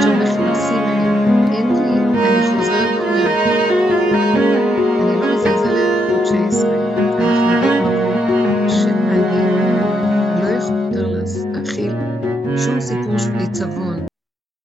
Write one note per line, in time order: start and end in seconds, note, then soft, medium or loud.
0.00 2.12 F2 medium
0.00 2.12 C#3 medium
0.00 0.19 G#3 medium
0.00 0.36 G#3 medium
0.00 2.10 G#3 medium
0.00 0.16 C#4 loud
0.00 2.12 F4 medium
0.15 0.36 B3 medium
0.37 0.60 A#3 medium
0.37 1.23 C#4 loud
0.37 0.51 F4 medium
0.59 1.91 G#3 medium
0.59 0.85 G#3 medium
1.05 1.17 G#4 medium
1.26 1.51 G#3 medium
1.26 1.49 B3 medium
1.48 1.71 C#4 medium
1.70 2.16 B3 medium
1.70 1.82 F4 medium
1.92 2.04 G#3 medium
2.14 6.49 D#3 medium
2.14 6.49 F#3 medium
2.14 2.38 A#3 medium
2.14 2.59 A#3 medium
2.14 2.55 D#4 loud
2.14 6.49 F4 medium
2.58 6.52 G#3 loud
2.58 2.99 D#4 medium
2.58 2.70 F#4 medium
2.80 3.04 A#3 medium
3.02 3.27 F4 loud
3.24 3.71 D#4 loud
3.24 3.36 A#4 medium
3.46 3.70 A#3 medium
3.70 3.92 F#4 medium
3.90 4.15 F4 medium
3.90 4.02 F#4 medium
4.11 4.24 G#3 medium
4.11 4.37 D#4 medium
4.33 4.58 A#3 medium
4.33 4.58 C#4 medium
4.57 4.80 B3 medium
4.78 5.22 A#3 medium
4.78 4.90 F#4 medium
4.99 5.23 A#3 medium
5.22 5.32 C#4 medium
5.42 5.55 D#4 medium
5.42 5.55 A#4 medium
5.65 5.89 A#3 medium
5.65 6.28 F4 medium
6.09 6.21 F#4 medium
6.31 6.43 G#3 medium
6.52 8.70 A#2 medium
6.52 8.73 F#3 medium
6.52 10.87 G#3 medium
6.52 6.77 A#3 medium
6.52 8.70 F#4 medium
6.97 7.07 G#3 medium
6.97 7.09 F#4 medium
7.19 7.43 A#3 medium
7.19 7.64 A#3 loud
7.62 7.84 C#4 loud
7.62 7.74 A#4 medium
7.85 8.17 F#3 medium
7.85 8.09 A#3 medium
8.15 8.46 A#3 medium
8.29 8.41 F#4 medium
8.45 8.74 G#3 loud
8.50 8.62 G#3 medium
8.71 10.89 C#3 medium
8.71 10.12 F#3 medium
8.71 8.96 G#3 medium
8.71 9.18 A#3 medium
8.71 10.88 F#4 medium
9.16 9.62 G#3 medium
9.16 9.28 F#4 medium
9.38 9.62 G#3 medium
9.60 9.83 A#3 medium
9.81 10.05 G#3 medium
9.81 9.93 G#4 medium
10.03 10.69 F#3 medium
10.03 10.27 G#3 medium
10.11 10.21 G#3 medium
10.20 10.31 F#3 medium
10.29 10.40 F3 medium
10.39 10.48 F#3 medium
10.47 10.59 F#4 medium
10.69 10.81 G#3 medium
10.91 11.36 F#2 medium
10.91 11.15 A#3 medium
11.35 11.78 G#2 medium
11.35 11.47 F#4 medium
11.57 11.69 C#4 medium
11.79 12.20 A#2 medium
11.79 11.91 D#4 medium
12.00 12.13 C#4 medium
12.22 12.32 A#2 medium
12.22 12.35 F#4 medium
12.45 12.85 C#3 medium
12.45 12.69 A#3 medium
12.88 13.09 B2 medium
13.10 13.30 A#2 medium
13.10 13.35 G#3 medium
13.33 13.43 A#2 medium
13.54 13.99 G#2 medium
13.54 13.66 F4 medium
13.76 13.88 C#4 medium
13.98 14.08 F2 medium
13.98 14.08 D#4 medium